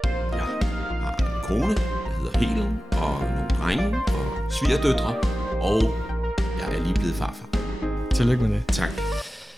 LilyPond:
<<
  \new Staff \with { instrumentName = "Analog synth lead" } { \time 4/4 \key bes \major \tempo 4 = 104 c''8 ees''8 f''4 d''8. c''16 c''8. r16 | r2 r8 d''16 c''16 bes'8. c''16 | ees''8. d''16 c''4 bes'8. bes'16 bes'8. r16 | r2. r8 bes'16 d''16 | }
  \new Staff \with { instrumentName = "Synth arpeggio sound" } { \time 4/4 \key bes \major f8 r8 bes8 f'8 c'8 f''8 f'8 bes''8 | f8 r8 bes8 f'8 c'8 f''8 f'8 bes''8 | g8 r8 bes8 g'8 ees'8 g''8 g'8 bes'8 | aes8 r8 bes8 ees'8 c'8 aes'8 ees'8 bes'8 | }
  \new Staff \with { instrumentName = "Grand piano" } { \time 4/4 \key bes \major <bes c' f'>16 r16 <bes c' f'>16 <bes c' ees'>4 r2 r16 | <bes c' f'>8 r8 <bes c' f'>16 r16 <bes c' f'>4 r4. | <bes ees' g'>16 r16 <bes ees' f'>16 <bes ees' g'>4 r4. r16 <c' ees' aes'>8~ | <c' ees' aes'>8. r16 <c' ees' aes'>16 r16 <c' ees' aes'>4 r4. | }
  \new Staff \with { instrumentName = "Analog synth bass" } { \clef bass \time 4/4 \key bes \major bes,,4 bes,,8 bes,,8 bes,,8 bes,,8 bes,,8 a,,8 | bes,,4 bes,,8 bes,,8 bes,,8 bes,,8 bes,,8 a,,8 | bes,,4 bes,,8 bes,,8 bes,,8 bes,,8 bes,,8 aes,,8~ | aes,,4 aes,,8 aes,,8 aes,,8 aes,,8 aes,,8 aes,,8 | }
  \new DrumStaff \with { instrumentName = "Drums" } \drummode { \time 4/4 bd4 <bd sn>4 bd4 <bd sn>4 | bd4 <bd sn>4 bd4 <bd sn>4 | bd4 <bd sn>4 bd4 <bd sn>4 | bd4 <bd sn>4 bd4 <bd sn>4 | }
>>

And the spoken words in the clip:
jeg har en kone, der hedder Helen, og nogle drenge og svigerdøtre, og jeg er lige blevet farfar. Tillykke med det. Tak.